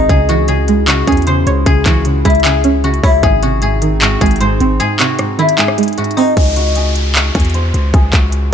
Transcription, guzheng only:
Already playing: D#4 F#4 C5
0.10 G#4
0.29 F#4
0.48 G#4
0.88 F#4
1.08 G#4
1.27 C5
1.66 G#4
1.86 F#4
2.25 E4
2.45 G#4
2.84 F#4
3.04 E4
3.23 G#4
3.43 F#4
3.62 G#4
4.02 F#4
4.21 G#4
4.41 C5
4.80 G#4
5.00 F#4
5.39 E4
5.59 G#4
5.98 F#4
6.17 D#4
6.37 G#4
6.57 F#4
6.76 G#4
7.16 F#4
7.35 G#4
7.55 C5
7.94 G#4
8.13 F#4

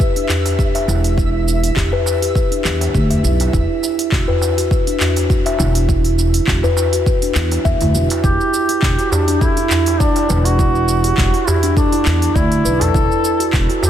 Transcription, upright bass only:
0.88 E1
1.77 E1
2.65 E2
2.95 D2
3.24 B1
3.53 E1
4.12 E1
5.60 E1
6.48 E1
7.36 E2
7.65 E2
7.81 D2
7.95 E1
8.24 E1
8.82 E1
10.30 E1
11.18 E1
12.06 E2
12.35 D2
12.65 B1
12.95 E1
13.53 E1

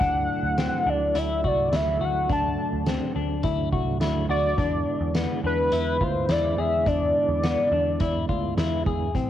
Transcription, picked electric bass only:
0.01 D2
0.43 D2
0.86 D2
1.15 D2
1.44 C2
1.73 D2
2.01 D2
2.29 D2
2.73 D2
3.16 D2
3.44 D2
3.73 C2
4.00 D2
4.29 D2
4.58 E2
5.01 E2
5.44 E2
5.72 E2
6.01 D2
6.29 E2
6.58 E2
6.86 E2
7.29 E2
7.71 E2
8.01 E2
8.29 D2
8.57 E2
8.86 E2
9.15 A1

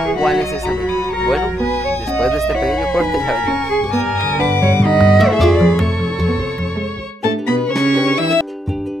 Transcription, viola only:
Already playing: E3
0.19 F#3
0.66 F#3
1.13 F#3
1.60 B3
2.08 C#4
2.55 E4
3.00 D#4
3.47 C#4
3.93 B3
4.39 D4
4.85 D#4
5.32 E4
5.80 A3
6.28 B3
6.76 G#3
7.24 A3
7.47 B3
7.71 C#4
8.18 E4

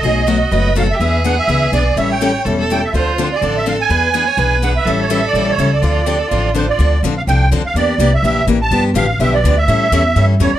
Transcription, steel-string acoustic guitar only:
0.03 B2 F#3 A3 D#4 F#4
0.27 B2 F#3 A3 D#4 F#4
0.51 B2 F#3 A3 D#4 F#4
0.75 B2 F#3 A3 D#4 F#4
1.00 E3 B3 D4 G#4
1.24 E3 B3 D4 G#4
1.49 E3 B3 D4 G#4
1.73 E3 B3 D4 G#4
1.97 E3 G3 C#4 E4 A4
2.21 E3 G3 C#4 E4 A4
2.46 E3 G3 C#4 E4 A4
2.70 E3 G3 C#4 E4 A4
2.94 D3 F3 C4 D4 A4
3.18 D3 F3 C4 D4 A4
3.42 D3 F3 C4 D4 A4
3.66 D3 F3 C4 D4 A4
3.90 E3 B3 D4 G#4
4.14 E3 B3 D4 G#4
4.38 E3 B3 D4 G#4
4.62 E3 B3 D4 G#4
4.87 E3 G3 C#4 E4 A4
5.10 E3 G3 C#4 E4 A4
5.35 E3 G3 C#4 E4 A4
5.58 E3 G3 C#4 E4 A4
5.83 D3 F3 C4 D4 A4
6.06 D3 F3 C4 D4 A4
6.31 D3 F3 C4 D4 A4
6.55 D3 F3 C4 D4 A4
6.79 D3 F3 C4 D4 A4
7.04 D3 F3 C4 D4 A4
7.28 D3 F3 C4 D4 A4
7.52 D3 F3 C4 D4 A4
7.76 E3 A#3 D4 G4
7.99 E3 A#3 D4 G4
8.24 E3 A#3 D4 G4
8.48 E3 A#3 D4 G4
8.71 D3 F3 B3 D4 G4
8.95 D3 F3 B3 D4 G4
9.20 D3 F3 B3 D4 G4
9.45 D3 F3 B3 D4 G4
9.68 E3 G3 C#4 E4 A4
9.92 E3 G3 C#4 E4 A4
10.16 E3 G3 C#4 E4 A4
10.40 E3 G3 C#4 E4 A4

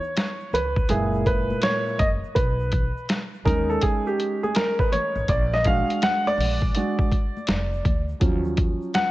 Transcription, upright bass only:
0.53 C#2
0.89 F#1
1.99 F#1
2.36 B1
3.45 D#2
5.15 A1
5.29 A#1
6.38 A#1
7.48 F1
7.85 D2
8.21 D#2

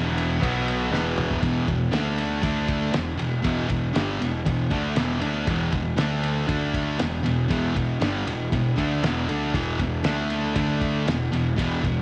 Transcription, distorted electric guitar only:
Already playing: E2 B2 E3
0.40 B2 F#3 B3
0.90 E2 B2 E3
1.41 E2 B2 E3
1.68 E2 B2
1.91 D3 A3 D4
2.42 D3 A3 D4
2.92 E2 B2
3.17 E2 B2
3.42 E2 B2 E3
3.69 E2 B2
3.93 G2 D3 G3
4.19 E2 B2
4.45 E2 B2
4.70 D3 A3 D4
4.96 E2 B2 E3
5.20 D3 A3 D4
5.47 E2 B2 E3
5.72 E2 B2
5.97 D3 A3 D4
6.47 D3 A3 D4
6.99 E2 B2
7.23 E2 B2
7.48 E2 B2 E3
7.74 E2 B2
8.00 G2 D3 G3
8.28 E2 B2
8.52 E2 B2
8.76 D3 A3 D4
9.03 E2 B2 E3
9.27 D3 A3 D4
9.53 E2 B2 E3
9.80 E2 B2
10.04 D3 A3 D4
10.55 D3 A3 D4
11.07 E2 B2
11.32 E2 B2
11.56 E2 B2 E3
11.82 E2 B2

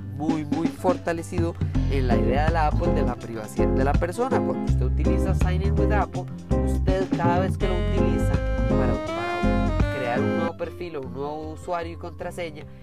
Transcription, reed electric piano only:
2.12 F4 G#4 C5
2.86 F4 G#4 C5
3.58 F4 G#4 C5
4.19 G#4 C5
4.32 F4 G#4 C5
5.05 D#4 G4 C5
5.78 D#4 G4 C5
6.51 D#4 G4 C5
7.11 G4 C5
7.24 D#4 G4 C5
7.97 F4 G#4 C5
8.70 F4 G#4 C5
9.43 F4 G#4 C5
10.16 F4 G#4 C5

